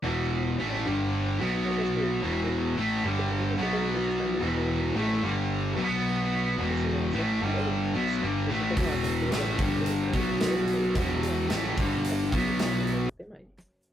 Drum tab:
HH |--------|--------|--------|--------|
SD |--------|--------|--------|--------|
BD |--------|--------|--------|--------|

HH |oooooooo|oooooooo|
SD |--o---o-|--o---o-|
BD |o--o-o--|o--o-o--|